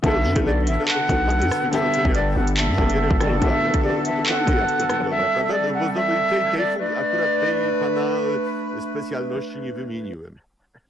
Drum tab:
HH |x--x--x---x-xxx-|x-x-x--xx--x--x-|x--x--x---x-xxx-|----------------|
CP |--------x-------|--------x-------|--------x-------|----------------|
SD |--------------r-|--------------r-|--------------r-|----------------|
BD |o--o------o-----|---o------o--o--|o--o------o-----|----------------|

HH |----------------|----------------|
CP |----------------|----------------|
SD |----------------|----------------|
BD |----------------|----------------|